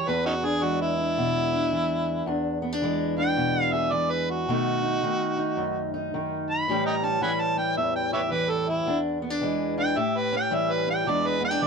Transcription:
0.00 0.45 E3 medium
0.00 0.10 C#5 loud
0.08 2.25 E2 medium
0.08 2.25 G#4 medium
0.08 0.25 B4 medium
0.26 0.34 C#4 medium
0.26 0.33 D#4 medium
0.26 0.47 F#4 loud
0.42 0.97 D4 medium
0.42 0.65 G#4 loud
0.61 1.72 E3 medium
0.61 2.25 G#3 medium
0.61 0.81 F#4 medium
0.82 2.42 E4 loud
0.98 1.51 D4 medium
1.18 1.73 B2 medium
1.52 2.25 D4 medium
1.73 2.25 E3 medium
2.26 4.47 E2 medium
2.26 2.62 D4 medium
2.62 2.72 B3 medium
2.72 3.17 D4 medium
2.82 3.91 E3 medium
2.82 4.46 G#3 medium
3.18 4.45 D4 medium
3.18 3.62 G5 loud
3.37 3.92 B2 medium
3.62 3.75 F5 loud
3.73 4.46 G#4 medium
3.73 3.94 E5 medium
3.92 4.45 E3 medium
3.92 4.12 D5 loud
4.11 4.29 B4 medium
4.30 5.91 F#4 medium
4.49 5.03 B2 medium
4.49 5.02 D#3 medium
4.49 5.03 A3 medium
4.49 4.82 D#4 medium
4.83 5.36 D#4 medium
5.03 6.13 D#3 medium
5.03 6.66 A3 medium
5.37 5.92 D#4 medium
5.57 6.65 F#2 medium
5.94 6.66 D#4 medium
6.14 6.66 D#3 medium
6.50 6.85 B5 loud
6.68 8.88 A2 medium
6.68 7.21 E3 medium
6.68 7.21 G3 medium
6.68 7.02 C#4 medium
6.68 8.12 G4 medium
6.86 6.94 D#5 medium
6.86 6.95 G5 medium
6.86 7.05 A#5 medium
7.04 7.56 C#4 medium
7.04 7.22 A5 loud
7.22 8.31 E3 medium
7.22 8.87 G3 medium
7.22 7.30 F#5 medium
7.22 7.32 G#5 medium
7.22 7.42 B5 loud
7.41 7.57 A5 medium
7.57 8.85 C#4 medium
7.57 7.76 G5 medium
7.77 8.85 E2 medium
7.77 7.95 E5 medium
7.96 8.13 G5 medium
8.13 8.85 G4 medium
8.13 8.21 B4 medium
8.13 8.20 C#5 medium
8.13 8.33 E5 medium
8.31 8.91 E3 medium
8.31 8.51 B4 loud
8.49 8.71 A4 medium
8.69 8.98 E4 medium
8.86 9.97 E2 medium
8.86 9.22 D4 medium
9.22 9.30 B3 medium
9.30 9.76 D4 medium
9.41 9.94 E3 medium
9.41 9.95 G#3 medium
9.78 9.95 D4 medium
9.78 9.99 G5 loud
9.97 11.07 A2 medium
9.97 11.05 G4 medium
9.97 10.19 E5 medium
10.18 10.34 B4 medium
10.33 10.86 C#4 medium
10.33 10.56 G5 loud
10.51 11.04 E3 medium
10.51 11.06 G3 medium
10.51 10.74 E5 medium
10.72 10.89 B4 medium
10.87 11.05 C#4 medium
10.87 11.11 G5 medium
11.06 11.67 E2 medium
11.06 11.61 E3 medium
11.06 11.61 G#3 medium
11.06 11.40 D4 medium
11.06 11.67 G#4 medium
11.06 11.28 D5 medium
11.27 11.44 B4 loud
11.41 11.51 B3 medium
11.41 11.64 G5 loud
11.51 11.67 D4 medium
11.62 11.67 E3 medium
11.62 11.67 G#3 medium
11.62 11.67 D5 loud

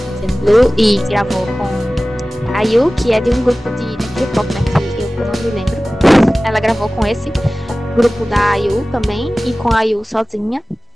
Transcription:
0.00 0.23 B1 medium
0.00 0.25 B2 medium
0.00 4.63 D3 medium
0.00 0.45 B3 medium
0.00 4.63 B3 medium
0.00 0.46 D4 medium
0.00 0.46 F#4 medium
0.00 4.63 F#4 medium
0.00 0.31 B4 medium
0.00 0.46 B4 medium
0.29 0.57 B1 medium
0.29 0.65 A#4 medium
0.29 kick medium
0.29 closed hi-hat medium
0.45 0.89 B3 medium
0.45 0.89 D4 medium
0.45 0.89 F#4 medium
0.45 0.89 B4 medium
0.45 snare soft
0.63 0.90 B1 medium
0.63 4.00 B4 medium
0.63 kick medium
0.63 closed hi-hat medium
0.96 1.23 B1 medium
0.96 1.40 B3 medium
0.96 1.40 D4 medium
0.96 1.40 F#4 medium
0.96 1.40 C#5 medium
0.96 closed hi-hat medium
1.29 1.57 B1 medium
1.29 snare medium
1.29 closed hi-hat medium
1.29 tambourine medium
1.47 1.90 B3 medium
1.47 1.90 D4 medium
1.47 1.90 F#4 medium
1.47 1.91 B4 medium
1.63 1.90 B1 medium
1.63 open hi-hat medium
1.80 closed hi-hat soft
1.97 2.25 B1 medium
1.97 2.94 B2 medium
1.97 2.41 B3 medium
1.97 2.41 D4 medium
1.97 2.41 F#4 medium
1.97 2.41 B4 medium
1.97 kick medium
1.97 closed hi-hat medium
2.31 closed hi-hat medium
2.46 2.61 B1 loud
2.46 3.06 B3 medium
2.46 3.06 D4 medium
2.46 3.06 F#4 medium
2.46 3.06 A#5 medium
2.63 2.91 B1 loud
2.63 snare loud
2.63 closed hi-hat medium
2.63 tambourine medium
2.98 3.26 B1 medium
2.98 kick medium
2.98 closed hi-hat medium
3.14 3.58 B3 medium
3.14 3.58 D4 medium
3.14 3.58 F#4 medium
3.14 3.58 B4 medium
3.32 3.59 B1 loud
3.32 kick medium
3.32 snare soft
3.49 snare soft
3.64 3.92 B1 medium
3.64 4.09 B3 medium
3.64 4.09 D4 medium
3.64 4.09 F#4 medium
3.64 4.09 B4 medium
3.98 4.26 B1 medium
3.98 snare medium
3.98 tambourine medium
4.15 4.59 B3 medium
4.15 4.59 D4 medium
4.15 4.59 F#4 medium
4.15 4.60 B4 medium
4.15 snare medium
4.33 4.60 B1 medium
4.33 4.53 B4 medium
4.33 snare medium
4.50 5.21 A#4 medium
4.50 snare medium
4.66 4.94 F#1 loud
4.66 9.75 C#3 medium
4.66 5.10 A#3 medium
4.66 9.75 A#3 medium
4.66 5.10 C#4 medium
4.66 9.75 F#4 medium
4.66 5.10 F#4 medium
4.66 5.10 A#4 medium
4.66 kick medium
4.66 crash medium
4.99 5.27 F#1 loud
4.99 closed hi-hat medium
5.17 5.75 A#3 medium
5.17 5.75 C#4 medium
5.17 5.75 F#4 medium
5.17 5.75 A#4 medium
5.17 5.38 D5 medium
5.33 5.61 F#1 medium
5.33 5.88 C#5 loud
5.33 snare loud
5.33 closed hi-hat medium
5.33 tambourine medium
5.67 5.95 F#1 medium
5.67 kick medium
5.67 closed hi-hat medium
5.85 7.00 A#3 medium
5.85 7.00 C#4 medium
5.85 7.00 F#4 medium
5.85 7.01 A#4 medium
5.85 6.55 E5 loud
5.85 closed hi-hat soft
6.01 6.29 F#1 loud
6.01 kick medium
6.01 closed hi-hat medium
6.35 6.62 F#1 medium
6.35 kick medium
6.35 closed hi-hat medium
6.53 6.69 D5 medium
6.68 6.95 F#1 loud
6.68 7.32 C#5 medium
6.68 snare medium
6.68 closed hi-hat medium
6.68 tambourine medium
7.02 7.30 F1 medium
7.02 kick medium
7.02 closed hi-hat medium
7.35 7.63 F#1 loud
7.35 7.65 A#3 medium
7.35 7.65 C#4 medium
7.35 7.65 F#4 medium
7.35 7.65 A#4 medium
7.35 8.05 C#5 medium
7.35 kick loud
7.35 closed hi-hat medium
7.68 7.96 F#1 loud
7.68 8.27 A#3 medium
7.68 8.27 C#4 medium
7.68 8.27 F#4 medium
7.68 8.28 A#4 medium
7.68 closed hi-hat medium
8.02 8.30 F#1 loud
8.02 9.74 A#4 loud
8.02 snare loud
8.02 closed hi-hat medium
8.02 tambourine medium
8.36 8.64 F#1 loud
8.36 9.52 A#3 medium
8.36 9.53 C#4 medium
8.36 9.53 F#4 medium
8.36 9.53 C#5 medium
8.36 kick loud
8.36 closed hi-hat medium
8.53 closed hi-hat medium
8.69 8.97 F#1 medium
8.69 closed hi-hat medium
9.03 9.31 F#1 medium
9.03 kick medium
9.03 closed hi-hat medium
9.36 9.64 F#1 medium
9.36 snare medium
9.36 closed hi-hat medium
9.36 tambourine medium
9.71 9.75 A#1 medium
9.71 9.75 C#5 loud
9.71 kick medium
9.71 closed hi-hat medium

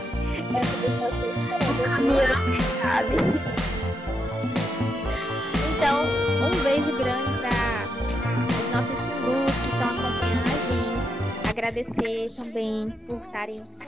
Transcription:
0.00 0.10 G3 medium
0.00 0.10 A#3 medium
0.00 0.10 D4 medium
0.00 0.10 A#4 medium
0.00 0.11 A#4 medium
0.00 0.11 D5 medium
0.00 0.11 G5 medium
0.00 2.06 D6 medium
0.13 0.34 A#1 medium
0.13 2.07 F3 medium
0.13 2.07 A#3 medium
0.13 2.07 D4 medium
0.13 2.07 A#4 medium
0.13 2.08 A#4 medium
0.13 2.08 D5 medium
0.13 2.08 F5 medium
0.38 0.59 A#2 medium
0.50 high conga medium
0.62 0.73 A#1 loud
0.62 1.08 F4 medium
0.62 snare loud
0.87 0.97 A#2 loud
0.87 high conga medium
1.12 1.22 A#1 loud
1.12 2.12 F4 medium
1.36 1.47 A#2 medium
1.61 1.81 A#1 medium
1.61 snare loud
1.85 1.96 A#2 medium
1.98 high conga medium
2.10 2.31 F1 loud
2.10 4.04 F3 medium
2.10 4.04 A3 medium
2.10 4.04 C4 medium
2.10 2.36 G4 loud
2.10 6.00 A4 medium
2.10 4.04 A4 medium
2.10 4.05 C5 medium
2.10 4.05 F5 medium
2.10 4.05 C6 medium
2.34 2.55 F2 medium
2.34 2.61 A4 loud
2.47 high conga medium
2.59 2.70 F1 loud
2.59 3.33 C5 loud
2.59 snare loud
2.84 2.94 F2 loud
2.84 high conga medium
3.08 3.19 F1 loud
3.33 3.43 F2 medium
3.57 3.78 F1 medium
3.57 snare loud
3.82 3.93 F2 medium
4.07 4.27 A1 loud
4.07 6.01 A3 medium
4.07 6.01 C#4 medium
4.07 6.01 E4 medium
4.07 6.01 C#5 medium
4.07 6.02 E5 medium
4.07 6.02 C#6 medium
4.31 4.52 A2 medium
4.43 high conga medium
4.56 4.66 A1 loud
4.56 5.07 E4 medium
4.56 snare loud
4.80 4.91 A2 loud
4.80 high conga medium
5.05 5.15 A1 loud
5.05 5.56 G4 loud
5.30 5.40 A2 medium
5.54 5.75 A1 medium
5.54 5.80 A4 loud
5.54 snare loud
5.79 5.89 A2 medium
5.79 7.01 A#4 loud
5.91 high conga medium
6.03 6.24 G1 loud
6.03 7.97 G3 medium
6.03 7.97 A#3 medium
6.03 7.97 D4 medium
6.03 7.97 A#4 medium
6.03 9.93 A#4 medium
6.03 7.98 D5 medium
6.03 7.98 G5 medium
6.03 9.93 D6 medium
6.28 6.49 G2 medium
6.40 high conga medium
6.53 6.63 G1 medium
6.53 snare loud
6.77 6.88 G2 loud
6.77 high conga medium
7.02 7.12 G1 loud
7.02 7.48 G4 medium
7.26 7.37 G2 medium
7.51 7.72 G1 medium
7.51 7.85 G4 medium
7.51 snare loud
7.76 7.86 G2 medium
8.00 8.21 A#1 medium
8.00 9.94 F3 medium
8.00 9.94 A#3 medium
8.00 9.94 D4 medium
8.00 9.94 A#4 medium
8.00 9.95 D5 medium
8.00 11.52 F5 medium
8.25 8.45 A#2 medium
8.37 high conga medium
8.49 8.60 A#1 loud
8.49 8.95 F4 medium
8.49 snare loud
8.74 8.84 A#2 loud
8.74 high conga medium
8.98 9.09 A#1 loud
8.98 9.99 F4 loud
9.23 9.33 A#2 medium
9.48 9.68 A#1 medium
9.48 snare loud
9.72 9.83 A#2 medium
9.85 high conga medium
9.97 10.18 F1 loud
9.97 10.92 F3 medium
9.97 10.92 A3 medium
9.97 10.92 C4 medium
9.97 10.21 G4 loud
9.97 10.94 A4 medium
9.97 10.92 A4 medium
9.97 10.94 C5 medium
9.97 10.94 C6 medium
10.22 10.42 F2 medium
10.22 10.33 F4 medium
10.34 high conga medium
10.46 10.56 F1 loud
10.46 11.16 F4 medium
10.46 snare loud
10.71 10.81 F2 loud
10.71 high conga medium
10.95 11.06 G1 loud
10.95 11.52 F3 medium
10.95 11.52 B3 medium
10.95 11.52 D4 medium
10.95 11.52 G4 medium
10.95 11.52 D5 medium
10.95 11.52 B5 medium
11.20 11.30 G2 medium
11.44 11.52 G1 medium
11.44 snare loud

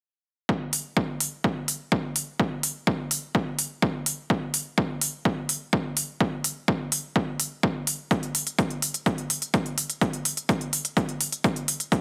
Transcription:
0.49 kick loud
0.73 open hi-hat medium
0.97 kick loud
1.20 open hi-hat medium
1.44 kick loud
1.68 open hi-hat loud
1.92 kick loud
2.16 open hi-hat loud
2.40 kick loud
2.63 open hi-hat loud
2.87 kick loud
3.11 open hi-hat loud
3.35 kick loud
3.59 open hi-hat loud
3.82 kick loud
4.06 open hi-hat loud
4.30 kick loud
4.54 open hi-hat loud
4.78 kick loud
5.01 open hi-hat loud
5.25 kick loud
5.49 open hi-hat loud
5.73 kick loud
5.97 open hi-hat loud
6.21 kick loud
6.44 open hi-hat loud
6.68 kick loud
6.92 open hi-hat loud
7.16 kick loud
7.40 open hi-hat loud
7.63 kick loud
7.87 open hi-hat loud
8.11 kick loud
8.11 closed hi-hat soft
8.23 closed hi-hat soft
8.35 open hi-hat loud
8.47 closed hi-hat soft
8.59 kick loud
8.59 closed hi-hat soft
8.70 closed hi-hat soft
8.82 open hi-hat loud
8.94 closed hi-hat soft
9.06 kick loud
9.06 closed hi-hat soft
9.18 closed hi-hat soft
9.30 open hi-hat loud
9.42 closed hi-hat soft
9.54 kick loud
9.54 closed hi-hat soft
9.66 closed hi-hat soft
9.78 open hi-hat loud
9.90 closed hi-hat soft
10.01 kick loud
10.01 closed hi-hat soft
10.13 closed hi-hat soft
10.25 open hi-hat loud
10.37 closed hi-hat soft
10.49 kick loud
10.49 closed hi-hat medium
10.61 closed hi-hat soft
10.73 open hi-hat medium
10.85 closed hi-hat medium
10.97 kick loud
10.97 closed hi-hat soft
11.09 closed hi-hat soft
11.21 open hi-hat loud
11.32 closed hi-hat soft
11.44 kick loud
11.44 closed hi-hat soft
11.56 closed hi-hat soft
11.68 open hi-hat loud
11.80 closed hi-hat soft
11.92 kick loud
11.92 closed hi-hat medium

